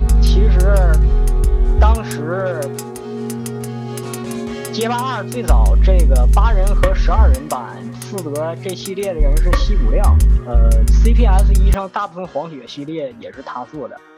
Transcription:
Already playing: ambient pad B2 A#3 F#4 G#4
0.09 sub bass G#1, closed hi-hat
0.27 closed hi-hat
0.60 closed hi-hat
0.77 closed hi-hat
0.94 closed hi-hat
1.10 sub bass D#1
1.28 closed hi-hat
1.44 kick, closed hi-hat
1.77 sub bass B1
1.95 closed hi-hat
2.11 closed hi-hat
2.62 closed hi-hat
2.79 closed hi-hat
2.96 closed hi-hat
3.30 closed hi-hat
3.46 closed hi-hat
3.64 closed hi-hat
3.98 closed hi-hat
4.14 closed hi-hat
4.31 closed hi-hat
4.65 closed hi-hat
4.81 closed hi-hat
4.99 closed hi-hat
5.32 closed hi-hat
5.48 sub bass G#1, closed hi-hat
5.66 closed hi-hat
6.00 closed hi-hat
6.16 closed hi-hat
6.33 closed hi-hat
6.49 sub bass D#1
6.67 closed hi-hat
6.83 kick, cross-stick, closed hi-hat
7.17 sub bass B1
7.34 closed hi-hat
7.51 closed hi-hat
8.02 closed hi-hat
8.18 closed hi-hat
8.36 closed hi-hat
8.69 closed hi-hat
8.85 closed hi-hat
9.03 closed hi-hat
9.19 sub bass D#1
9.37 closed hi-hat
9.52 kick, cross-stick, closed hi-hat
10.04 sub bass D#2, closed hi-hat
10.20 sub bass G#1, closed hi-hat
10.54 sub bass G#1
10.72 closed hi-hat
10.87 sub bass G#1, closed hi-hat
11.05 closed hi-hat
11.39 closed hi-hat
11.55 closed hi-hat

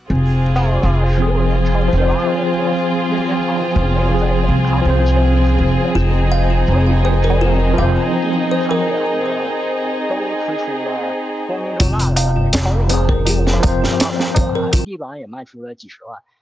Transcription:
0.09 upright bass F1, violin section C4 F4 G#4
0.83 upright bass F1
1.17 tine electric piano F3 C4
1.22 tine electric piano G#4
1.89 tine electric piano F3
1.93 upright bass F1, tine electric piano C4
1.98 tine electric piano C5
3.76 upright bass F1
4.10 tine electric piano F3 C4
4.14 tine electric piano G#4
4.48 upright bass C2
4.81 upright bass C2, tine electric piano F3
4.86 tine electric piano C4
4.90 tine electric piano C5
5.58 upright bass F1
5.94 upright bass F1, violin section D#4, music box F4
6.32 music box F5
6.68 upright bass F1
7.02 tine electric piano F3 C4, music box C5
7.07 tine electric piano G#4
7.24 music box A#4
7.41 music box F4
7.74 tine electric piano F3
7.78 upright bass F1, tine electric piano C4, music box F5
7.83 tine electric piano C5
8.51 music box C5
8.71 music box A#4
11.80 upright bass F1, music box F4, kick, closed hi-hat, tabla na
11.99 closed hi-hat, tabla na
12.16 music box F5, closed hi-hat, tabla na
12.36 tabla na, tabla ge
12.53 upright bass F1, snare, closed hi-hat, tabla na
12.88 tine electric piano F3 C4, music box C5, closed hi-hat, tabla na
12.93 tine electric piano G#4
13.09 music box A#4, kick, tabla na
13.25 music box F4, closed hi-hat, tabla na
13.46 snare, tabla na
13.59 tine electric piano F3, music box F5, closed hi-hat, tabla na
13.64 upright bass F1, tine electric piano C4, kick
13.68 tine electric piano C5
13.82 snare, tabla na, tabla ge
13.99 snare, closed hi-hat, tabla na
14.20 snare, tabla na
14.35 music box C5, kick, closed hi-hat, tabla na, tabla ge
14.55 music box A#4, tabla na
14.72 music box F4, kick, closed hi-hat, tabla na

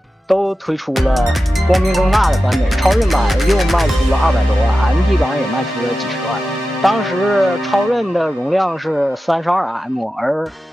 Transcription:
0.95 sub bass D#1, supersaw synth D#3 D#4 D5 F5 G5, string section D#3 G3 F4 D5, synth pluck A#3 D#4 F4 G4 D5 G6, kick, clap, closed hi-hat, riser
1.16 closed hi-hat
1.26 sub bass D#2, supersaw synth D#3 D#4 D5 F5 A#5, synth pluck A#6
1.36 kick, clap, closed hi-hat
1.46 closed hi-hat
1.55 sub bass D#2, supersaw synth G3 G4 D5 F5 C6, synth pluck C7, closed hi-hat
1.73 string section D3 A#3, synth pluck A#3 D4 F4 G4 D5, kick, clap, closed hi-hat
1.85 sub bass G1, supersaw synth G3 G4 D5 F5 C6, synth pluck C7
1.94 synth pluck A#5, closed hi-hat
2.14 synth pluck G5, kick, clap, closed hi-hat
2.24 sub bass G2, supersaw synth G3 G4 D5 F5 A#5, synth pluck A#6, closed hi-hat
2.33 closed hi-hat
2.51 sub bass C2, string section C3 D#3 D5, synth pluck A#3 D4 D#4 G4 F5 A#6, supersaw synth C4 G4 D5 D#5 A#5, kick, clap, closed hi-hat
2.55 synth pluck C5
2.72 clap, closed hi-hat
2.82 sub bass C2, supersaw synth C4 G4 D5 D#5 C6, synth pluck C7
2.92 kick, clap, closed hi-hat
3.02 closed hi-hat
3.11 sub bass G#1, supersaw synth G#3 G#4 C5 F5 C6, synth pluck C7, clap, closed hi-hat
3.29 string section G#3 F4, synth pluck A#3 D#4 F4 G#4 C5, kick, clap, closed hi-hat
3.41 sub bass G#1, supersaw synth G#3 G#4 C5 F5 C6, synth pluck C7, clap
3.50 clap, closed hi-hat
3.60 synth pluck G5, clap
3.70 kick, clap, closed hi-hat
3.80 sub bass G#2, supersaw synth G#3 G#4 C5 F5 A#5, synth pluck A#6, clap, closed hi-hat
3.86 sub bass C2, string section C3 D#3 A#3, synth pluck A#3 D#4 C6 A#6, supersaw synth C4 G4 D5 D#5 A#5, kick
3.91 synth pluck G4 C5

